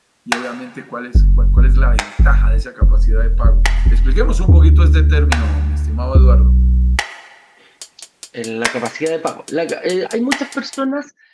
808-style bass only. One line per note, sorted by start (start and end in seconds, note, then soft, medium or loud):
1.15 1.55 F#1 loud
1.57 1.96 F#1 loud
2.19 2.59 F#1 loud
2.82 3.42 E1 loud
3.44 3.84 E1 loud
3.86 4.46 E1 loud
4.48 6.11 D2 loud
6.15 6.95 B1 loud